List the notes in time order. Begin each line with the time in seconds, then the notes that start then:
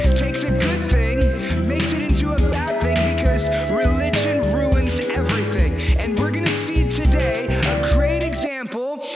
0.02 C2 C3 G3 C4 E4 C5, kick, closed hi-hat
0.16 G3 C4 E4, snare
0.31 C3 G3 C4, closed hi-hat
0.35 E4
0.46 C2 C4 E4
0.50 G3
0.60 E2 C3 G3 C4 E4, snare, closed hi-hat
0.64 B4
0.77 closed hi-hat
0.89 C2 C3 G3 C4 E4, kick, closed hi-hat
0.94 C5
1.21 kick, closed hi-hat
1.33 G3 C4 E4
1.48 E2 C3 G3 C4, closed hi-hat
1.52 E4
1.63 G3 C4 E4
1.78 C3 G3 C4 E4, snare, closed hi-hat
2.07 D2 C3 G3 C4, kick, closed hi-hat
2.11 E4
2.37 E2 E3 B3 D4 G#4, kick, closed hi-hat
2.52 D4 G#4, snare
2.56 B3
2.66 E3 B3 D4 G#4 E5, closed hi-hat
2.80 E2 B3 D4 G#4
2.96 E2 E3 B3 D4 G#4, snare, closed hi-hat
3.11 closed hi-hat
3.25 D2 E3 B3 D4 E5, kick, closed hi-hat
3.29 G#4
3.55 closed hi-hat
3.68 B3 D4 G#4
3.82 E2 E3 B3 D4, kick, closed hi-hat
3.86 G#4
3.98 D4 G#4
4.02 B3
4.13 G#2 E3 B3 D4 G#4 D5, snare, closed hi-hat
4.41 D2 E3 B3 D4 G#4, closed hi-hat
4.71 E2 E3 B3 D4 G#4 B4, kick, closed hi-hat
4.85 D4 G#4, snare
4.89 B3
5.00 E3 B3 D4 G#4, closed hi-hat
5.14 E2 D4 G#4
5.18 B3
5.29 G#2 E3 B3 D4 G#4, snare, closed hi-hat
5.56 E2 E3 B3 D4, kick, closed hi-hat
5.61 G#4
5.88 kick, closed hi-hat
6.01 B3 D4 G#4
6.15 G#2 E3 B3 D4, closed hi-hat
6.19 G#4
6.30 D4 G#4
6.34 B3
6.44 E3 B3 D4 G#4, snare, closed hi-hat
6.61 closed hi-hat
6.73 B1 E3 B3 D4, kick, closed hi-hat
6.78 G#4
7.03 C2 C3 C4 E4 G4 C5, kick, closed hi-hat
7.18 C4 E4 G4, snare
7.32 C3 C4 E4 G4, closed hi-hat
7.47 C2 C4 E4 G4
7.62 D2 C3 C4 E4 G4 D5, snare, closed hi-hat
7.77 closed hi-hat
7.90 C2 C3 C4 E4 G4, kick, closed hi-hat
8.21 E5, closed hi-hat
8.34 E4 G4
8.38 C4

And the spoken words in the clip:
takes a good thing, makes it into a bad thing because religion ruins everything. And we're going to see today a great example